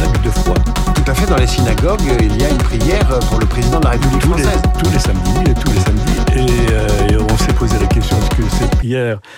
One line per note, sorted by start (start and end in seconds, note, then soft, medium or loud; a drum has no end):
0.00 8.83 F#3 medium
0.00 6.29 F#4 medium
0.00 impact medium
0.05 0.11 F#1 medium
0.05 0.09 F#3 medium
0.05 0.07 F#3 medium
0.05 closed hi-hat medium
0.15 0.19 F#4 medium
0.15 kick loud
0.15 clap loud
0.15 closed hi-hat soft
0.25 0.31 F#1 medium
0.25 0.30 F#3 medium
0.25 0.28 A#3 medium
0.25 closed hi-hat medium
0.36 0.42 F#1 loud
0.36 0.41 F#3 medium
0.36 0.40 F#3 medium
0.36 open hi-hat medium
0.46 0.52 F#1 medium
0.46 0.49 F#4 loud
0.46 0.50 F#4 medium
0.46 closed hi-hat medium
0.56 0.62 F#3 medium
0.56 0.60 F#3 medium
0.56 kick loud
0.56 closed hi-hat medium
0.66 0.72 F#1 medium
0.66 0.71 F#3 medium
0.66 0.70 A#3 loud
0.66 closed hi-hat medium
0.76 0.82 F#1 loud
0.76 0.80 F#3 medium
0.76 0.81 F#3 medium
0.76 clap medium
0.76 open hi-hat loud
0.87 0.93 F#1 loud
0.87 0.92 F#3 medium
0.87 0.91 F#4 loud
0.87 closed hi-hat medium
0.97 1.01 F#3 medium
0.97 1.02 F#4 medium
0.97 kick loud
0.97 clap loud
0.97 closed hi-hat medium
1.07 1.13 A#1 medium
1.07 1.11 F#3 medium
1.07 closed hi-hat medium
1.17 1.23 A#1 loud
1.17 1.21 F#3 medium
1.17 1.22 F#4 medium
1.17 open hi-hat loud
1.27 1.33 A#1 medium
1.27 1.32 F#3 medium
1.27 1.31 F#4 loud
1.27 closed hi-hat medium
1.38 1.41 F#3 medium
1.38 1.42 C#4 loud
1.38 kick loud
1.38 closed hi-hat medium
1.48 1.54 F#1 medium
1.48 1.52 F#3 medium
1.48 closed hi-hat medium
1.58 1.64 F#2 loud
1.58 1.62 F#3 medium
1.58 open hi-hat loud
1.68 1.74 F#1 medium
1.68 1.70 F#3 medium
1.68 1.73 F#3 medium
1.68 closed hi-hat medium
1.78 1.83 C#4 medium
1.78 kick loud
1.78 clap loud
1.89 1.95 F#1 medium
1.89 1.93 F#3 medium
1.89 1.91 A#3 medium
1.89 closed hi-hat medium
1.99 2.05 F#1 loud
1.99 2.04 F#3 medium
1.99 2.03 F#3 medium
1.99 open hi-hat loud
2.09 2.15 F#1 medium
2.09 2.13 C#4 loud
2.09 2.13 F#4 loud
2.09 closed hi-hat medium
2.19 2.24 F#3 medium
2.19 2.25 F#3 medium
2.19 kick loud
2.19 closed hi-hat medium
2.29 2.35 F#1 medium
2.29 2.34 F#3 medium
2.29 2.33 A#3 loud
2.29 closed hi-hat medium
2.40 2.46 F#1 loud
2.40 2.43 F#3 medium
2.40 2.44 F#3 medium
2.40 open hi-hat loud
2.50 2.56 F#1 medium
2.50 2.55 F#3 medium
2.50 2.54 C#4 medium
2.50 closed hi-hat medium
2.60 2.64 F#3 medium
2.60 2.66 F#4 medium
2.60 kick loud
2.60 clap loud
2.60 closed hi-hat medium
2.70 2.76 F#1 medium
2.70 2.75 F#3 medium
2.70 closed hi-hat medium
2.80 2.86 F#1 loud
2.80 2.84 F#3 medium
2.80 2.85 C#4 medium
2.80 open hi-hat medium
2.91 2.97 G1 medium
2.91 2.95 F#3 medium
2.91 2.94 F#4 loud
2.91 closed hi-hat medium
3.01 3.05 F#3 medium
3.01 3.05 F4 loud
3.01 kick loud
3.01 closed hi-hat medium
3.11 3.17 F#1 medium
3.11 3.15 F#3 medium
3.11 closed hi-hat soft
3.21 3.27 F#1 loud
3.21 3.25 F#3 medium
3.21 3.26 F#3 medium
3.21 open hi-hat loud
3.31 3.37 F#1 medium
3.31 3.36 F#3 medium
3.31 3.34 F#3 medium
3.31 closed hi-hat medium
3.42 3.46 F4 medium
3.42 kick loud
3.42 clap loud
3.42 closed hi-hat soft
3.52 3.58 F#1 medium
3.52 3.56 F#3 medium
3.52 3.54 A#3 medium
3.52 closed hi-hat medium
3.62 3.68 F#1 loud
3.62 3.68 F#3 medium
3.62 3.66 F#3 medium
3.62 open hi-hat loud
3.72 3.78 F#1 medium
3.72 3.76 F#4 loud
3.72 3.77 F#4 loud
3.72 closed hi-hat medium
3.83 3.88 F#3 medium
3.83 3.87 F#3 medium
3.83 kick loud
3.83 closed hi-hat medium
3.93 3.99 F#1 medium
3.93 3.97 F#3 medium
3.93 3.96 A#3 loud
3.93 closed hi-hat medium
4.03 4.09 F#1 loud
4.03 4.07 F#3 medium
4.03 clap medium
4.03 open hi-hat loud
4.13 4.19 F#1 medium
4.13 4.19 F#3 medium
4.13 4.17 F#4 medium
4.13 closed hi-hat medium
4.23 4.28 F#3 medium
4.23 4.29 F#4 medium
4.23 kick loud
4.23 clap loud
4.23 closed hi-hat medium
4.34 4.40 A#1 medium
4.34 4.38 F#3 medium
4.34 closed hi-hat medium
4.44 4.50 A#1 loud
4.44 4.47 F#3 medium
4.44 4.48 F4 medium
4.44 open hi-hat loud
4.54 4.60 A#1 medium
4.54 4.58 F#3 medium
4.54 4.58 F#4 loud
4.54 closed hi-hat medium
4.64 4.68 F#3 medium
4.64 4.68 F#4 medium
4.64 kick loud
4.64 closed hi-hat medium
4.74 4.80 F#1 medium
4.74 4.79 F#3 medium
4.74 closed hi-hat soft
4.85 4.91 F#2 loud
4.85 4.88 F#3 medium
4.85 4.89 F#3 medium
4.85 open hi-hat loud
4.95 5.01 F#1 medium
4.95 4.97 F#3 medium
4.95 4.99 F#3 medium
4.95 closed hi-hat medium
5.05 5.09 F#4 medium
5.05 kick loud
5.05 clap loud
5.15 5.21 F#1 medium
5.15 5.20 F#3 medium
5.15 5.17 A#3 medium
5.15 closed hi-hat medium
5.25 5.31 F#1 loud
5.25 5.31 F#3 medium
5.25 5.30 F#3 medium
5.25 open hi-hat loud
5.36 5.42 F#1 medium
5.36 5.39 F#4 loud
5.36 5.40 F#4 loud
5.36 closed hi-hat medium
5.46 5.51 F#3 medium
5.46 5.50 F#3 medium
5.46 kick loud
5.46 closed hi-hat medium
5.56 5.62 G1 medium
5.56 5.60 F#3 medium
5.56 5.60 A#3 loud
5.56 closed hi-hat medium
5.66 5.72 F#1 loud
5.66 5.72 F#3 medium
5.66 5.71 F#3 medium
5.66 open hi-hat loud
5.66 zap medium
5.76 5.82 F#2 medium
5.76 5.82 F#3 medium
5.76 5.81 F#4 loud
5.76 closed hi-hat medium
5.87 5.90 F#3 loud
5.87 5.91 F#3 medium
5.87 kick loud
5.87 clap loud
5.87 closed hi-hat medium
5.97 6.03 F#1 medium
5.97 6.01 F#3 medium
5.97 closed hi-hat soft
6.07 6.13 F#1 loud
6.07 6.13 A#3 medium
6.07 6.11 F4 medium
6.07 open hi-hat loud
6.17 6.23 F#1 medium
6.17 6.22 F#3 medium
6.17 6.23 A#3 medium
6.17 closed hi-hat medium
6.27 6.31 F#3 medium
6.27 6.32 F#4 loud
6.27 8.83 B4 medium
6.27 kick loud
6.27 closed hi-hat medium
6.38 6.44 F#1 medium
6.38 6.42 F#3 medium
6.38 closed hi-hat soft
6.48 6.54 F#1 loud
6.48 6.52 F#3 medium
6.48 open hi-hat loud
6.58 6.64 F#1 medium
6.58 6.62 F#3 medium
6.58 6.60 F#3 medium
6.58 closed hi-hat medium
6.68 6.73 F#4 medium
6.68 kick loud
6.68 clap loud
6.68 closed hi-hat soft
6.78 6.84 F#1 medium
6.78 6.83 F#3 medium
6.78 6.81 A#3 medium
6.78 closed hi-hat medium
6.89 6.95 F#1 loud
6.89 6.93 F#3 medium
6.89 6.94 F#3 medium
6.89 open hi-hat loud
6.99 7.05 F#1 medium
6.99 7.03 F#4 loud
6.99 closed hi-hat soft
7.09 7.13 F#3 medium
7.09 7.15 F#3 medium
7.09 kick loud
7.09 closed hi-hat medium
7.19 7.25 F#1 medium
7.19 7.24 F#3 medium
7.19 7.23 A#3 loud
7.19 closed hi-hat medium
7.29 7.35 F#1 loud
7.29 7.34 F#3 medium
7.29 7.32 A#3 medium
7.29 clap medium
7.29 open hi-hat loud
7.40 7.46 F#1 loud
7.40 7.45 F#3 medium
7.40 7.44 F#4 loud
7.40 closed hi-hat medium
7.50 7.54 F#3 medium
7.50 7.55 F#4 medium
7.50 kick loud
7.50 clap loud
7.50 closed hi-hat medium
7.60 7.66 A#1 medium
7.60 7.64 F#3 medium
7.60 closed hi-hat medium
7.70 7.76 A#1 loud
7.70 7.74 F#3 medium
7.70 7.75 F#4 medium
7.70 open hi-hat loud
7.80 7.86 A#1 medium
7.80 7.85 F#3 medium
7.80 7.84 F#4 loud
7.80 closed hi-hat medium
7.91 7.94 F#3 medium
7.91 7.95 C#4 loud
7.91 kick loud
7.91 closed hi-hat medium
8.01 8.07 F#1 medium
8.01 8.05 F#3 medium
8.01 closed hi-hat medium
8.11 8.17 F#2 loud
8.11 8.15 F#3 medium
8.11 open hi-hat loud
8.21 8.27 F#1 medium
8.21 8.26 F#3 medium
8.21 8.24 F#3 medium
8.21 closed hi-hat medium
8.31 8.36 C#4 medium
8.31 kick loud
8.31 clap loud
8.42 8.48 F#1 medium
8.42 8.46 F#3 medium
8.42 8.44 A#3 medium
8.42 closed hi-hat medium
8.52 8.58 F#1 loud
8.52 8.56 F#3 medium
8.52 8.57 F#3 medium
8.52 open hi-hat medium
8.62 8.68 F#1 medium
8.62 8.66 C#4 loud
8.62 8.66 F#4 loud
8.62 closed hi-hat medium
8.72 8.77 F#3 medium
8.72 8.78 F#3 medium
8.72 kick loud
8.72 closed hi-hat medium